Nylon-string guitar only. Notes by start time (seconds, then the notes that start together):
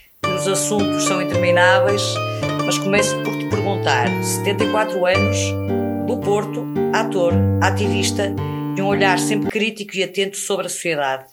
0.23 D3
0.77 A3 D4 F#4
1.32 A2
1.87 A3 D4 F#4
2.42 D3
2.95 A3 D4 F#4
3.50 A2
4.04 F#3 D4 F#4
4.59 A3 D4 F#4
5.13 G2
5.68 A#3 D4 G4
6.22 D3
6.75 A#3 D4 G4
7.30 G2
7.83 A#3 D4 G4
8.37 D3
8.91 A#3 D4 G4
9.44 A#3 D4 G4